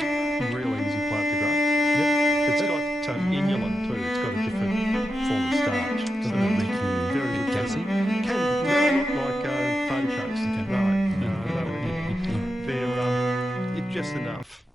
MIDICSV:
0, 0, Header, 1, 2, 480
1, 0, Start_track
1, 0, Tempo, 785340
1, 18, Time_signature, 4, 2, 24, 8
1, 2898, Tempo, 793651
1, 6738, Tempo, 826446
1, 8676, End_track
2, 0, Start_track
2, 0, Title_t, "Cello"
2, 0, Program_c, 0, 42
2, 7, Note_on_c, 0, 62, 101
2, 248, Note_on_c, 0, 59, 81
2, 252, Note_off_c, 0, 62, 0
2, 297, Note_off_c, 0, 59, 0
2, 379, Note_on_c, 0, 60, 88
2, 482, Note_on_c, 0, 62, 121
2, 495, Note_off_c, 0, 60, 0
2, 1930, Note_off_c, 0, 62, 0
2, 1936, Note_on_c, 0, 54, 97
2, 2049, Note_on_c, 0, 55, 99
2, 2054, Note_off_c, 0, 54, 0
2, 2172, Note_on_c, 0, 57, 93
2, 2173, Note_off_c, 0, 55, 0
2, 2414, Note_on_c, 0, 59, 107
2, 2415, Note_off_c, 0, 57, 0
2, 2652, Note_off_c, 0, 59, 0
2, 2657, Note_on_c, 0, 57, 93
2, 2768, Note_on_c, 0, 55, 89
2, 2775, Note_off_c, 0, 57, 0
2, 2878, Note_on_c, 0, 57, 108
2, 2891, Note_off_c, 0, 55, 0
2, 3008, Note_off_c, 0, 57, 0
2, 3019, Note_on_c, 0, 59, 92
2, 3123, Note_on_c, 0, 60, 108
2, 3138, Note_off_c, 0, 59, 0
2, 3366, Note_off_c, 0, 60, 0
2, 3368, Note_on_c, 0, 62, 116
2, 3489, Note_on_c, 0, 59, 93
2, 3493, Note_off_c, 0, 62, 0
2, 3606, Note_on_c, 0, 57, 92
2, 3611, Note_off_c, 0, 59, 0
2, 3841, Note_on_c, 0, 55, 117
2, 3852, Note_off_c, 0, 57, 0
2, 3956, Note_on_c, 0, 57, 100
2, 3970, Note_off_c, 0, 55, 0
2, 4076, Note_on_c, 0, 59, 95
2, 4088, Note_off_c, 0, 57, 0
2, 4322, Note_on_c, 0, 61, 104
2, 4329, Note_off_c, 0, 59, 0
2, 4550, Note_on_c, 0, 59, 93
2, 4570, Note_off_c, 0, 61, 0
2, 4681, Note_on_c, 0, 57, 91
2, 4684, Note_off_c, 0, 59, 0
2, 4790, Note_on_c, 0, 55, 99
2, 4809, Note_off_c, 0, 57, 0
2, 4909, Note_on_c, 0, 57, 96
2, 4921, Note_off_c, 0, 55, 0
2, 5022, Note_on_c, 0, 59, 104
2, 5041, Note_off_c, 0, 57, 0
2, 5269, Note_on_c, 0, 62, 126
2, 5277, Note_off_c, 0, 59, 0
2, 5403, Note_off_c, 0, 62, 0
2, 5403, Note_on_c, 0, 61, 93
2, 5520, Note_on_c, 0, 59, 96
2, 5533, Note_off_c, 0, 61, 0
2, 5748, Note_on_c, 0, 62, 100
2, 5771, Note_off_c, 0, 59, 0
2, 5999, Note_off_c, 0, 62, 0
2, 6005, Note_on_c, 0, 61, 87
2, 6122, Note_on_c, 0, 59, 85
2, 6132, Note_off_c, 0, 61, 0
2, 6248, Note_off_c, 0, 59, 0
2, 6249, Note_on_c, 0, 57, 93
2, 6489, Note_off_c, 0, 57, 0
2, 6492, Note_on_c, 0, 55, 89
2, 6728, Note_on_c, 0, 54, 79
2, 6730, Note_off_c, 0, 55, 0
2, 6731, Note_on_c, 0, 42, 66
2, 6947, Note_on_c, 0, 52, 76
2, 6950, Note_off_c, 0, 42, 0
2, 6966, Note_off_c, 0, 54, 0
2, 7074, Note_off_c, 0, 52, 0
2, 7078, Note_on_c, 0, 50, 74
2, 7183, Note_on_c, 0, 52, 86
2, 7200, Note_off_c, 0, 50, 0
2, 7313, Note_on_c, 0, 54, 77
2, 7315, Note_off_c, 0, 52, 0
2, 7427, Note_on_c, 0, 58, 81
2, 7441, Note_off_c, 0, 54, 0
2, 7673, Note_on_c, 0, 59, 93
2, 7678, Note_on_c, 0, 47, 74
2, 7681, Note_off_c, 0, 58, 0
2, 8148, Note_off_c, 0, 47, 0
2, 8169, Note_off_c, 0, 59, 0
2, 8171, Note_on_c, 0, 54, 83
2, 8411, Note_on_c, 0, 50, 78
2, 8415, Note_off_c, 0, 54, 0
2, 8652, Note_on_c, 0, 47, 69
2, 8654, Note_off_c, 0, 50, 0
2, 8676, Note_off_c, 0, 47, 0
2, 8676, End_track
0, 0, End_of_file